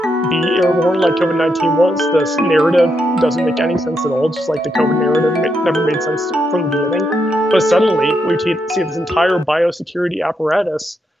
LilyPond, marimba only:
<<
  \new Staff \with { instrumentName = "Marimba" } { \time 3/4 \key b \dorian \tempo 4 = 76 << { b''16 b''16 b'8 b''8 b'8. r8 b'16~ | b'16 e'''16 e''8 e'''8 e''8. r8 e''16~ | e''16 r16 b'8 b''8 b'8. r8 b'16~ | b'16 a''16 a'8 a''8 a'8. r8 a'16 | } \\ { b8 r16 e''8 a'8 r16 a''8 a'8 | e'8 r16 a''8 cis''8 r16 cis'''8 cis''8 | b8 r16 e''8 a'8 r16 a''8 a'8 | r8. cis''8 fis'8 r16 fis''8 fis'8 | } >> }
  \new Staff \with { instrumentName = "Marimba" } { \time 3/4 \key b \dorian r2. | r2. | a2. | a2. | }
>>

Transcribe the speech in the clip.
be airborne like COVID 19 was. This narrative doesn't make any sense at all, just like the COVID narrative never made sense from the beginning. But suddenly, we see this entire biosecurity apparatus